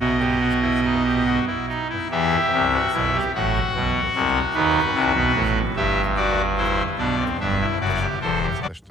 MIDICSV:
0, 0, Header, 1, 2, 480
1, 0, Start_track
1, 0, Key_signature, 1, "minor"
1, 0, Tempo, 849858
1, 1193, Time_signature, 6, 3, 24, 8
1, 1193, Tempo, 813008
1, 5074, End_track
2, 0, Start_track
2, 0, Title_t, "Pipe organ"
2, 0, Program_c, 0, 19
2, 0, Note_on_c, 0, 35, 63
2, 0, Note_on_c, 0, 47, 60
2, 0, Note_on_c, 0, 66, 61
2, 0, Note_on_c, 0, 75, 60
2, 92, Note_off_c, 0, 66, 0
2, 109, Note_on_c, 0, 67, 59
2, 214, Note_off_c, 0, 67, 0
2, 228, Note_on_c, 0, 66, 59
2, 333, Note_off_c, 0, 66, 0
2, 349, Note_on_c, 0, 64, 57
2, 454, Note_off_c, 0, 64, 0
2, 475, Note_on_c, 0, 63, 60
2, 577, Note_off_c, 0, 63, 0
2, 592, Note_on_c, 0, 67, 57
2, 696, Note_off_c, 0, 67, 0
2, 713, Note_on_c, 0, 66, 63
2, 784, Note_off_c, 0, 47, 0
2, 785, Note_off_c, 0, 35, 0
2, 785, Note_off_c, 0, 75, 0
2, 817, Note_off_c, 0, 66, 0
2, 831, Note_on_c, 0, 64, 61
2, 937, Note_off_c, 0, 64, 0
2, 952, Note_on_c, 0, 63, 60
2, 1057, Note_off_c, 0, 63, 0
2, 1069, Note_on_c, 0, 64, 62
2, 1173, Note_off_c, 0, 64, 0
2, 1189, Note_on_c, 0, 67, 78
2, 1190, Note_on_c, 0, 40, 90
2, 1190, Note_on_c, 0, 52, 78
2, 1192, Note_on_c, 0, 76, 70
2, 1342, Note_off_c, 0, 40, 0
2, 1342, Note_off_c, 0, 52, 0
2, 1436, Note_on_c, 0, 36, 92
2, 1437, Note_on_c, 0, 48, 83
2, 1504, Note_off_c, 0, 67, 0
2, 1558, Note_on_c, 0, 66, 70
2, 1586, Note_off_c, 0, 36, 0
2, 1587, Note_off_c, 0, 48, 0
2, 1661, Note_off_c, 0, 66, 0
2, 1680, Note_on_c, 0, 35, 78
2, 1680, Note_on_c, 0, 47, 81
2, 1680, Note_on_c, 0, 64, 69
2, 1782, Note_off_c, 0, 64, 0
2, 1801, Note_on_c, 0, 67, 73
2, 1815, Note_off_c, 0, 76, 0
2, 1828, Note_off_c, 0, 35, 0
2, 1828, Note_off_c, 0, 47, 0
2, 1903, Note_off_c, 0, 67, 0
2, 1923, Note_on_c, 0, 33, 85
2, 1923, Note_on_c, 0, 45, 87
2, 1923, Note_on_c, 0, 66, 72
2, 1924, Note_on_c, 0, 78, 72
2, 2068, Note_off_c, 0, 33, 0
2, 2069, Note_off_c, 0, 45, 0
2, 2161, Note_on_c, 0, 35, 85
2, 2161, Note_on_c, 0, 47, 85
2, 2306, Note_off_c, 0, 35, 0
2, 2307, Note_off_c, 0, 47, 0
2, 2393, Note_on_c, 0, 36, 86
2, 2397, Note_on_c, 0, 48, 89
2, 2534, Note_off_c, 0, 78, 0
2, 2540, Note_off_c, 0, 36, 0
2, 2543, Note_off_c, 0, 48, 0
2, 2631, Note_on_c, 0, 39, 100
2, 2632, Note_on_c, 0, 71, 77
2, 2633, Note_on_c, 0, 51, 90
2, 2778, Note_off_c, 0, 39, 0
2, 2779, Note_off_c, 0, 51, 0
2, 2865, Note_on_c, 0, 48, 98
2, 2866, Note_on_c, 0, 36, 101
2, 2968, Note_off_c, 0, 48, 0
2, 2969, Note_off_c, 0, 36, 0
2, 2981, Note_on_c, 0, 35, 99
2, 2983, Note_on_c, 0, 47, 99
2, 3086, Note_off_c, 0, 35, 0
2, 3087, Note_off_c, 0, 47, 0
2, 3105, Note_on_c, 0, 33, 95
2, 3107, Note_on_c, 0, 45, 93
2, 3149, Note_off_c, 0, 66, 0
2, 3247, Note_off_c, 0, 71, 0
2, 3254, Note_off_c, 0, 33, 0
2, 3255, Note_off_c, 0, 45, 0
2, 3346, Note_on_c, 0, 76, 82
2, 3348, Note_on_c, 0, 31, 96
2, 3348, Note_on_c, 0, 43, 88
2, 3348, Note_on_c, 0, 67, 83
2, 3495, Note_off_c, 0, 76, 0
2, 3496, Note_off_c, 0, 67, 0
2, 3587, Note_on_c, 0, 66, 82
2, 3587, Note_on_c, 0, 74, 79
2, 3736, Note_off_c, 0, 66, 0
2, 3736, Note_off_c, 0, 74, 0
2, 3829, Note_on_c, 0, 64, 81
2, 3829, Note_on_c, 0, 72, 83
2, 3968, Note_off_c, 0, 31, 0
2, 3968, Note_off_c, 0, 43, 0
2, 3978, Note_off_c, 0, 64, 0
2, 3978, Note_off_c, 0, 72, 0
2, 4069, Note_on_c, 0, 35, 74
2, 4071, Note_on_c, 0, 47, 74
2, 4071, Note_on_c, 0, 62, 65
2, 4071, Note_on_c, 0, 74, 61
2, 4174, Note_off_c, 0, 62, 0
2, 4196, Note_on_c, 0, 60, 68
2, 4219, Note_off_c, 0, 35, 0
2, 4220, Note_off_c, 0, 47, 0
2, 4220, Note_off_c, 0, 74, 0
2, 4298, Note_off_c, 0, 60, 0
2, 4314, Note_on_c, 0, 76, 70
2, 4315, Note_on_c, 0, 43, 70
2, 4315, Note_on_c, 0, 62, 63
2, 4316, Note_on_c, 0, 31, 73
2, 4418, Note_off_c, 0, 62, 0
2, 4438, Note_on_c, 0, 64, 65
2, 4463, Note_off_c, 0, 76, 0
2, 4464, Note_off_c, 0, 31, 0
2, 4464, Note_off_c, 0, 43, 0
2, 4539, Note_off_c, 0, 64, 0
2, 4557, Note_on_c, 0, 30, 66
2, 4557, Note_on_c, 0, 42, 74
2, 4557, Note_on_c, 0, 66, 70
2, 4557, Note_on_c, 0, 74, 64
2, 4659, Note_off_c, 0, 66, 0
2, 4679, Note_on_c, 0, 67, 63
2, 4704, Note_off_c, 0, 30, 0
2, 4705, Note_off_c, 0, 42, 0
2, 4705, Note_off_c, 0, 74, 0
2, 4779, Note_off_c, 0, 67, 0
2, 4796, Note_on_c, 0, 72, 73
2, 4798, Note_on_c, 0, 28, 72
2, 4798, Note_on_c, 0, 40, 80
2, 4800, Note_on_c, 0, 69, 68
2, 4899, Note_off_c, 0, 69, 0
2, 4919, Note_on_c, 0, 67, 64
2, 4943, Note_off_c, 0, 72, 0
2, 4944, Note_off_c, 0, 28, 0
2, 4944, Note_off_c, 0, 40, 0
2, 5019, Note_off_c, 0, 67, 0
2, 5036, Note_on_c, 0, 30, 82
2, 5037, Note_on_c, 0, 42, 75
2, 5038, Note_on_c, 0, 66, 72
2, 5038, Note_on_c, 0, 74, 70
2, 5074, Note_off_c, 0, 30, 0
2, 5074, Note_off_c, 0, 42, 0
2, 5074, Note_off_c, 0, 66, 0
2, 5074, Note_off_c, 0, 74, 0
2, 5074, End_track
0, 0, End_of_file